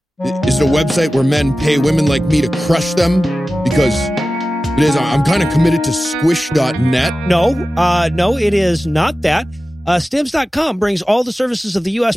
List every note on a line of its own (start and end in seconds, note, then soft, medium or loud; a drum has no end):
0.20 0.44 F#3 medium
0.42 0.54 D#2 medium
0.42 2.03 F#3 medium
0.42 1.13 G#3 loud
0.42 2.04 C#4 medium
0.42 2.04 F4 medium
0.42 kick loud
0.42 closed hi-hat medium
0.56 0.77 C#2 medium
0.67 kick medium
0.67 closed hi-hat medium
0.90 snare medium
0.90 closed hi-hat medium
1.13 snare soft
1.13 closed hi-hat medium
1.30 1.40 B3 medium
1.36 1.85 A#3 medium
1.36 kick loud
1.36 closed hi-hat medium
1.60 1.82 D#3 medium
1.60 closed hi-hat medium
1.84 1.95 A#1 medium
1.84 2.07 F#3 medium
1.84 closed hi-hat medium
2.06 2.18 C#2 medium
2.06 3.67 F3 medium
2.06 3.45 F3 medium
2.06 3.68 C#4 medium
2.06 3.68 D#4 medium
2.06 kick loud
2.06 closed hi-hat medium
2.19 2.40 A#1 medium
2.30 kick medium
2.30 closed hi-hat medium
2.53 snare medium
2.53 closed hi-hat medium
2.77 closed hi-hat medium
3.00 kick medium
3.00 closed hi-hat medium
3.24 3.45 C#3 loud
3.24 snare soft
3.24 closed hi-hat medium
3.47 3.59 G#1 medium
3.47 3.73 F#3 medium
3.47 closed hi-hat medium
3.69 3.82 D#2 medium
3.69 5.31 F#3 medium
3.69 4.20 G#3 medium
3.69 5.31 C#4 medium
3.69 5.28 C#4 loud
3.69 5.32 F4 medium
3.69 kick medium
3.69 closed hi-hat medium
3.69 shaker medium
3.84 4.04 C#2 medium
3.94 kick medium
3.94 closed hi-hat medium
3.94 shaker soft
4.17 4.64 A#3 medium
4.17 snare loud
4.17 closed hi-hat medium
4.41 closed hi-hat medium
4.64 4.87 A#3 medium
4.64 kick loud
4.64 closed hi-hat medium
4.64 shaker medium
4.87 5.09 D#3 loud
4.87 5.31 C#4 loud
4.87 closed hi-hat medium
4.87 shaker soft
5.10 5.22 A#1 medium
5.10 closed hi-hat medium
5.10 shaker soft
5.29 5.35 B3 medium
5.35 5.46 D#2 loud
5.35 6.05 A#3 medium
5.35 6.48 D#4 loud
5.48 5.68 A#1 medium
6.05 6.74 B3 medium
6.51 6.72 D#3 medium
6.74 6.85 F#2 medium
6.74 6.96 A#3 medium
6.97 10.02 D#2 medium
6.97 10.03 A#3 medium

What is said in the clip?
Is it a website where men pay women like me to crush them? Because if it is, I'm kind of committed to squish.net. No, uh, no, it is not that. Uh, stamps.com brings all the services of the U.S.